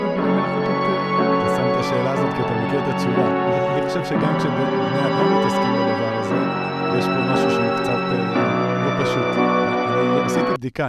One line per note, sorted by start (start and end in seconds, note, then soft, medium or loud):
0.00 0.14 F1 medium
0.00 0.14 F2 medium
0.00 0.18 F2 medium
0.00 0.16 G#3 medium
0.00 0.14 B3 medium
0.00 0.14 C#4 soft
0.00 0.16 C#4 medium
0.00 0.14 G#4 medium
0.00 0.18 G#4 medium
0.00 0.16 B4 medium
0.00 0.17 C#5 medium
0.00 0.17 B5 medium
0.17 2.11 F#1 medium
0.17 4.11 F#2 medium
0.17 2.12 F#2 medium
0.17 2.14 F#3 medium
0.17 2.11 C#4 medium
0.17 0.66 A4 medium
0.17 2.12 A4 medium
0.17 2.12 C#5 medium
0.17 1.79 C#6 loud
0.68 2.16 B4 medium
1.18 2.12 A3 medium
1.18 2.12 C#4 medium
1.18 2.12 F#4 medium
1.82 1.90 D6 medium
1.89 1.98 C#6 medium
1.97 2.06 B5 medium
2.06 2.15 C#6 medium
2.14 4.12 F#1 medium
2.14 4.12 F#2 medium
2.14 4.12 F#3 medium
2.14 4.12 C#4 medium
2.14 4.11 A4 medium
2.14 2.65 A4 medium
2.14 4.11 C#5 medium
2.14 3.13 A5 medium
2.66 4.16 F#4 medium
3.15 4.11 A3 medium
3.15 4.11 C#4 medium
3.15 4.12 F#4 medium
4.14 6.26 E1 medium
4.14 6.26 E2 medium
4.14 6.26 G3 medium
4.14 6.26 C#4 medium
4.14 5.17 G4 medium
4.14 6.27 G4 medium
4.14 6.27 C#5 medium
4.14 6.26 B5 loud
5.19 6.26 G3 medium
5.19 6.27 C#4 medium
5.19 6.27 G4 medium
5.19 5.74 A4 medium
5.74 6.30 G4 medium
6.29 8.32 F#1 medium
6.29 8.35 F#2 medium
6.29 8.32 F#2 medium
6.29 8.33 F#3 medium
6.29 8.31 C#4 medium
6.29 6.83 F#4 medium
6.29 8.31 G4 medium
6.29 8.31 A#4 medium
6.29 8.31 E6 loud
6.83 7.34 E4 medium
7.33 8.31 A#3 medium
7.33 8.31 C#4 medium
7.33 8.36 C#4 medium
7.33 8.31 G4 medium
8.33 10.56 B1 medium
8.33 10.31 B1 medium
8.33 10.31 B2 medium
8.33 9.82 B2 medium
8.33 10.56 F#3 medium
8.33 10.56 D4 medium
8.33 8.85 D4 medium
8.33 10.56 F#4 medium
8.33 10.56 B4 medium
8.33 10.30 D6 loud
8.85 9.36 E4 medium
9.36 10.31 B3 medium
9.36 10.31 D4 medium
9.36 10.34 F#4 medium
9.36 10.32 F#4 medium
10.35 10.56 B1 medium
10.35 10.56 B2 medium
10.35 10.56 F#4 medium
10.35 10.56 C#6 medium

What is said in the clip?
ובינה מלאכותית... אה, אתה שם את השאלה הזאת כי אתה מכיר את התשובה. אני- חושב שגם כשבני אדם מתעסקים בדבר הזה, יש פה משהו שהוא קצת אה, לא פשוט. אני עשיתי בדיקה,